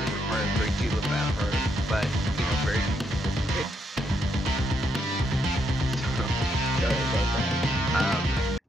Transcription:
0.00 0.28 F4 medium
0.07 0.30 G1 medium
0.07 0.30 G2 medium
0.07 snare loud
0.07 open hi-hat medium
0.31 0.43 D2 medium
0.31 0.43 D3 loud
0.31 open hi-hat medium
0.43 0.55 G1 medium
0.43 0.54 G2 medium
0.55 0.67 G1 loud
0.55 0.66 G2 loud
0.55 kick loud
0.55 crash medium
0.68 0.79 G1 medium
0.68 0.79 G2 medium
0.68 kick medium
0.80 0.92 G1 medium
0.80 0.91 G2 medium
0.80 kick medium
0.80 crash medium
0.92 1.03 G1 medium
0.92 1.04 G2 medium
0.92 kick medium
1.04 1.27 D2 medium
1.04 1.28 D3 loud
1.04 snare loud
1.04 crash medium
1.29 1.40 G1 medium
1.29 1.40 G2 medium
1.29 kick medium
1.29 crash medium
1.41 1.52 G1 medium
1.41 1.53 G2 medium
1.41 kick medium
1.53 1.64 C2 medium
1.53 1.64 C3 loud
1.53 kick loud
1.53 crash medium
1.65 1.77 G1 medium
1.65 1.75 G2 medium
1.65 kick medium
1.77 1.89 G1 medium
1.77 1.89 G2 medium
1.77 kick medium
1.77 crash medium
1.90 2.12 G1 medium
1.90 2.09 G2 medium
1.90 kick medium
2.03 snare loud
2.03 crash medium
2.14 2.25 G1 medium
2.14 2.24 G2 medium
2.14 kick medium
2.25 2.38 G1 medium
2.25 2.37 G2 medium
2.25 kick medium
2.25 crash medium
2.38 2.50 F1 medium
2.38 2.49 F2 medium
2.38 kick medium
2.51 2.62 D2 medium
2.51 2.62 D3 loud
2.51 kick medium
2.51 crash medium
2.63 2.74 G1 medium
2.63 2.74 G2 medium
2.63 kick medium
2.75 2.86 G1 loud
2.75 2.87 G2 loud
2.75 kick medium
2.75 crash medium
2.88 3.10 G1 medium
2.88 3.07 G2 medium
2.88 kick medium
3.00 snare loud
3.00 crash medium
3.12 3.23 G1 medium
3.12 3.23 G2 medium
3.12 kick medium
3.24 3.35 G1 medium
3.24 3.36 G2 medium
3.24 kick medium
3.24 crash medium
3.37 3.48 G1 medium
3.37 3.49 G2 medium
3.37 kick medium
3.37 snare soft
3.49 3.60 F1 medium
3.49 3.60 F2 loud
3.49 kick medium
3.49 crash medium
3.73 crash medium
3.97 4.08 G1 medium
3.97 4.08 G2 medium
3.97 snare loud
3.97 crash medium
4.09 4.21 G1 medium
4.09 4.21 G2 medium
4.09 kick medium
4.22 4.33 G1 medium
4.22 4.33 G2 medium
4.22 kick medium
4.22 crash medium
4.34 4.45 G1 medium
4.34 4.46 G2 medium
4.34 kick medium
4.46 4.57 C2 loud
4.46 4.58 C3 loud
4.46 kick medium
4.46 crash medium
4.59 4.70 C2 medium
4.59 4.71 C3 medium
4.59 kick medium
4.71 4.82 C2 medium
4.71 4.83 C3 medium
4.71 kick medium
4.71 crash medium
4.83 4.94 C2 medium
4.83 4.95 C3 medium
4.83 kick medium
4.94 5.17 G2 loud
4.94 5.19 G3 loud
4.94 snare loud
4.94 crash medium
5.19 5.31 C2 medium
5.19 5.31 C3 medium
5.19 kick medium
5.19 crash medium
5.32 5.43 C2 medium
5.32 5.44 C3 medium
5.32 kick medium
5.32 snare soft
5.44 5.55 F2 medium
5.44 5.56 F3 loud
5.44 kick medium
5.44 crash medium
5.56 5.67 C2 medium
5.56 5.68 C3 medium
5.56 kick medium
5.68 5.80 C2 medium
5.68 5.80 C3 medium
5.68 kick medium
5.68 crash medium
5.80 6.03 C2 medium
5.80 6.00 C3 medium
5.80 kick medium
5.93 snare loud
5.93 crash medium
6.05 6.16 C2 medium
6.05 6.17 C3 medium
6.05 kick medium
6.17 6.29 C2 medium
6.17 6.30 C3 medium
6.17 kick medium
6.17 crash medium
6.29 6.41 A#1 medium
6.29 6.41 A#2 medium
6.29 kick medium
6.41 6.53 F2 medium
6.41 6.53 F3 loud
6.41 kick loud
6.41 crash medium
6.54 6.76 C2 medium
6.54 6.78 C3 loud
6.54 kick medium
6.66 crash medium
6.78 6.89 F2 medium
6.78 6.90 F3 loud
6.78 kick loud
6.90 7.13 C2 medium
6.90 7.14 C3 loud
6.90 snare loud
6.90 crash medium
7.14 7.37 A#1 medium
7.14 7.38 A#2 loud
7.14 kick loud
7.14 crash medium
7.39 7.62 F2 loud
7.39 7.63 F3 loud
7.39 high tom medium
7.51 snare medium
7.63 7.86 C2 medium
7.63 7.87 C3 loud
7.63 snare medium
7.75 mid tom medium
7.87 7.99 D#2 medium
7.87 8.00 D#3 medium
7.87 mid tom medium
8.00 8.12 G2 medium
8.00 8.12 G3 loud
8.00 snare medium
8.12 8.24 F2 medium
8.12 8.24 F3 loud
8.12 snare medium
8.24 8.36 C2 medium
8.24 8.36 C3 medium
8.24 kick medium
8.36 8.48 G1 medium
8.36 8.48 G2 loud
8.36 8.58 A#4 medium
8.36 kick loud
8.36 crash medium
8.49 8.58 G1 medium
8.49 8.58 G2 medium

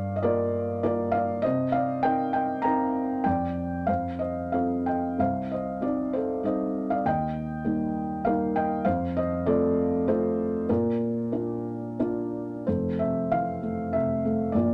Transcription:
0.00 1.41 G2 medium
0.00 0.15 D5 medium
0.00 0.18 F5 medium
0.16 0.23 D#5 medium
0.23 0.82 A#3 soft
0.23 0.82 F4 soft
0.23 0.82 G4 soft
0.23 0.80 A#4 medium
0.23 0.82 D5 medium
0.83 1.42 A#3 medium
0.83 1.42 F4 soft
0.83 1.43 G4 medium
0.83 1.13 A#4 medium
0.83 1.13 D5 medium
1.12 1.42 D5 medium
1.12 1.44 F5 medium
1.42 3.22 C3 medium
1.42 1.72 C5 medium
1.42 1.74 D#5 loud
1.72 2.02 D5 medium
1.72 2.04 F5 medium
2.03 2.62 C4 soft
2.03 2.63 D#4 soft
2.03 2.63 A#4 medium
2.03 2.33 D#5 medium
2.03 2.32 G5 loud
2.33 2.63 D#5 medium
2.33 2.62 G5 medium
2.62 3.23 C4 medium
2.62 3.24 D#4 soft
2.62 3.24 A#4 medium
2.62 3.21 G5 medium
2.62 3.26 A#5 loud
3.24 3.86 F2 medium
3.24 3.84 D5 medium
3.24 3.89 G5 medium
3.87 5.15 F2 medium
3.87 4.19 C5 medium
3.87 4.20 F5 medium
4.19 4.52 C5 medium
4.19 4.54 D#5 medium
4.52 5.17 C4 soft
4.52 5.17 F4 soft
4.52 5.17 A4 soft
4.52 4.85 C5 soft
4.52 4.87 F5 medium
4.86 5.18 D#5 soft
4.86 5.20 G5 medium
5.19 7.01 C2 medium
5.19 5.50 C5 medium
5.19 5.52 F5 medium
5.52 5.82 C5 medium
5.52 5.84 D#5 medium
5.81 6.42 G3 soft
5.81 6.42 C4 soft
5.81 6.43 D#4 soft
5.81 6.12 G4 medium
5.81 6.15 D5 medium
6.13 6.44 A4 medium
6.13 6.45 C5 medium
6.43 7.03 G3 soft
6.43 7.03 C4 soft
6.43 7.03 D#4 soft
6.43 6.88 C5 medium
6.43 6.92 D#5 medium
6.90 7.05 D5 medium
6.90 7.06 F5 medium
7.05 8.82 D#2 medium
7.05 8.22 D#5 medium
7.05 8.29 G5 medium
7.65 8.23 G3 soft
7.65 8.23 A#3 soft
7.65 8.24 D#4 soft
8.25 8.85 G3 medium
8.25 8.85 A#3 soft
8.25 8.85 D#4 medium
8.25 8.54 A#4 medium
8.25 8.56 F5 medium
8.56 8.85 D#5 medium
8.56 8.87 G5 medium
8.85 10.65 F2 medium
8.85 9.15 C5 medium
8.85 9.17 F5 medium
9.17 9.46 C5 medium
9.17 9.48 D#5 medium
9.46 10.06 A3 medium
9.46 10.05 C4 soft
9.46 10.06 F4 medium
9.46 10.04 A4 medium
9.46 10.09 D5 loud
10.07 10.67 A3 medium
10.07 10.67 C4 medium
10.07 10.68 F4 medium
10.07 10.65 A4 medium
10.07 10.71 C5 medium
10.69 12.63 A#2 medium
10.69 11.31 F4 medium
10.69 11.95 A#4 medium
11.32 11.97 A#3 medium
11.32 11.97 D4 soft
11.32 11.97 F4 medium
11.99 12.65 A#3 medium
11.99 12.66 D4 medium
11.99 12.66 F4 medium
12.67 14.50 F1 soft
12.67 14.50 F2 medium
12.67 13.60 A4 medium
12.67 13.01 C5 medium
12.99 13.93 C3 soft
12.99 13.32 E5 medium
13.32 14.50 E3 soft
13.32 13.95 F5 medium
13.63 14.23 A3 soft
13.93 14.52 C3 soft
13.93 14.55 E5 medium
14.25 14.53 A3 medium
14.52 14.73 A#1 medium
14.52 14.73 A#2 medium
14.52 14.73 F4 medium
14.52 14.73 D5 medium

